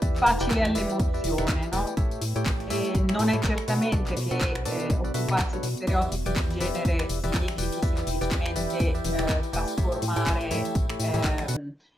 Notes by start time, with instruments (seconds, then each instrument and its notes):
Already playing: ambient pad E4 B4 G5
0.02 fm bass E2, synth stab E3 E4 G4 B4 D5 E5, kick, closed hi-hat, tambourine
0.16 snare, clap, closed hi-hat, tambourine
0.26 fm bass E1, closed hi-hat, open hi-hat, tambourine
0.41 fm bass E1, synth stab E3 E4 G4 B4 D5 G5, snare, closed hi-hat, tambourine
0.51 fm bass E2, kick, snare, clap, closed hi-hat, tambourine
0.65 finger snap, closed hi-hat
0.75 fm bass E1, synth stab E3 E4 G4 B4 D5 E5, closed hi-hat, open hi-hat, tambourine
0.89 closed hi-hat, tambourine
0.99 fm bass E2, kick, closed hi-hat, tambourine
1.14 synth stab E3 E4 G4 B4 D5 E5, tambourine
1.24 fm bass E1, closed hi-hat, open hi-hat, tambourine
1.38 fm bass E1, synth stab E3 E4 G4 B4 D5 E5, finger snap, snare, closed hi-hat, tambourine
1.48 fm bass E2, kick, snare, clap, closed hi-hat, tambourine
1.63 closed hi-hat, tambourine
1.73 fm bass E1, synth stab A3 E4 G4 B4 D5 G5, closed hi-hat, open hi-hat, tambourine
1.87 closed hi-hat, tambourine
1.97 fm bass A1, synth stab A3 E4 G4 A4 C#5 E5, ambient pad A4, kick, closed hi-hat, tambourine
2.11 ambient pad E5 B5 C#6, closed hi-hat, tambourine
2.21 fm bass A2, closed hi-hat, open hi-hat, tambourine
2.36 fm bass A2, synth stab A3 E4 G4 A4 C#5 G5, closed hi-hat, tambourine
2.46 fm bass A1, kick, snare, clap, closed hi-hat, open hi-hat, tambourine
2.60 snare, closed hi-hat
2.70 fm bass A2, synth stab A3 E4 G4 A4 C#5 E5, closed hi-hat, open hi-hat, tambourine
2.85 closed hi-hat, tambourine
2.95 fm bass A1, kick, closed hi-hat, tambourine
3.09 synth stab A3 E4 G4 A4 C#5 E5, finger snap, tambourine
3.19 fm bass A2, closed hi-hat, open hi-hat, tambourine
3.33 fm bass A2, synth stab A3 E4 G4 A4 C#5 E5, snare, closed hi-hat, tambourine
3.43 fm bass A1, kick, snare, clap, closed hi-hat, tambourine
3.58 finger snap, closed hi-hat, tambourine
3.68 synth stab B2 D4 F#4 A4 B4 F#5, fm bass B2, ambient pad B3, snare, closed hi-hat, open hi-hat, tambourine
3.82 closed hi-hat, tambourine
3.92 fm bass B1, synth stab B2 D4 F#4 A4 B4 D5, ambient pad F#4, kick, closed hi-hat, tambourine
4.07 ambient pad D5, snare, clap, closed hi-hat, tambourine
4.17 fm bass B2, closed hi-hat, open hi-hat, tambourine
4.31 fm bass B2, synth stab B2 D4 F#4 A4 B4 F#5, snare, closed hi-hat, tambourine
4.41 fm bass B1, kick, snare, clap, closed hi-hat, tambourine
4.55 finger snap, closed hi-hat
4.65 fm bass B2, synth stab B2 D4 F#4 A4 B4 D5, closed hi-hat, open hi-hat, tambourine
4.80 closed hi-hat, tambourine
4.90 fm bass B1, kick, closed hi-hat, tambourine
5.04 synth stab B2 D4 F#4 A4 B4 D5, tambourine
5.14 fm bass B2, synth stab B2 D4 F#4 A4 B4 E5, closed hi-hat, open hi-hat, tambourine
5.28 fm bass B2, finger snap, snare, closed hi-hat, tambourine
5.39 fm bass B1, kick, snare, clap, closed hi-hat, tambourine
5.53 synth stab B2 D4 F#4 A4 B4 C#5, closed hi-hat, tambourine
5.63 fm bass B2, closed hi-hat, open hi-hat, tambourine
5.77 closed hi-hat, tambourine
5.87 fm bass E2, synth stab E3 E4 G4 B4 D5 E5, ambient pad E4, kick, closed hi-hat, tambourine
5.97 ambient pad G5
6.01 closed hi-hat, tambourine
6.08 ambient pad B4
6.12 fm bass E1, closed hi-hat, open hi-hat, tambourine
6.26 fm bass E1, synth stab E3 E4 G4 B4 D5 G5, closed hi-hat, tambourine
6.36 fm bass E2, kick, snare, clap, closed hi-hat, open hi-hat, tambourine
6.50 snare, closed hi-hat, tambourine
6.60 fm bass E1, synth stab E3 E4 G4 B4 D5 E5, closed hi-hat, open hi-hat, tambourine, high conga
6.74 closed hi-hat, tambourine
6.85 fm bass E2, kick, closed hi-hat, tambourine
6.99 synth stab E3 E4 G4 B4 D5 E5, finger snap, tambourine
7.09 fm bass E1, closed hi-hat, open hi-hat, tambourine
7.24 fm bass E1, synth stab E3 E4 G4 B4 D5 E5, snare, closed hi-hat, tambourine, high conga
7.34 fm bass E2, kick, snare, clap, closed hi-hat, tambourine
7.48 finger snap, closed hi-hat, tambourine, high conga
7.58 fm bass E1, synth stab E3 E4 G4 B4 D5 G5, open hi-hat, tambourine
7.72 closed hi-hat, tambourine
7.82 fm bass E2, synth stab E3 E4 G4 B4 D5 E5, kick, closed hi-hat, tambourine
7.97 snare, clap, closed hi-hat, tambourine
8.07 fm bass E1, closed hi-hat, open hi-hat, tambourine
8.21 fm bass E1, synth stab E3 E4 G4 B4 D5 G5, snare, closed hi-hat, tambourine
8.31 fm bass E2, kick, snare, clap, closed hi-hat, tambourine
8.45 finger snap, closed hi-hat, tambourine
8.56 fm bass E1, synth stab E3 E4 G4 B4 D5 E5, closed hi-hat, open hi-hat, tambourine, high conga
8.70 closed hi-hat, tambourine
8.79 fm bass E2, kick, closed hi-hat, tambourine
8.94 synth stab E3 E4 G4 B4 D5 E5, tambourine
9.04 fm bass E1, closed hi-hat, open hi-hat, tambourine, high conga
9.18 fm bass E1, synth stab E3 E4 G4 B4 D5 E5, finger snap, snare, closed hi-hat, tambourine
9.29 fm bass E2, kick, snare, clap, closed hi-hat, tambourine
9.43 closed hi-hat, tambourine
9.53 fm bass E1, synth stab A3 E4 G4 B4 D5 G5, closed hi-hat, open hi-hat, tambourine
9.68 closed hi-hat, tambourine
9.78 fm bass A1, synth stab A3 E4 G4 A4 C#5 E5, ambient pad A4, kick, closed hi-hat, tambourine
9.92 ambient pad B5, closed hi-hat, tambourine
9.97 ambient pad E5
10.02 fm bass A2, closed hi-hat, open hi-hat, tambourine
10.16 fm bass A2, synth stab A3 E4 G4 A4 C#5 G5, closed hi-hat, tambourine
10.26 fm bass A1, kick, snare, clap, closed hi-hat, open hi-hat, tambourine
10.40 snare, closed hi-hat, tambourine
10.47 fm bass A2, synth stab A3 E4 G4 A4 C#5 E5, ambient pad C#6, closed hi-hat, open hi-hat, tambourine, high conga
10.65 closed hi-hat, tambourine
10.75 fm bass A1, kick, closed hi-hat, tambourine
10.89 synth stab A3 E4 G4 A4 C#5 E5, finger snap, tambourine
10.99 fm bass A2, open hi-hat, tambourine
11.14 fm bass A2, synth stab A3 E4 G4 A4 C#5 E5, closed hi-hat, tambourine, high conga
11.24 fm bass A1, kick, snare, clap, closed hi-hat, tambourine
11.38 finger snap, closed hi-hat, tambourine, high conga
11.48 fm bass B2, synth stab B2 D4 F#4 A4 B4 F#5, ambient pad B3, closed hi-hat, open hi-hat, tambourine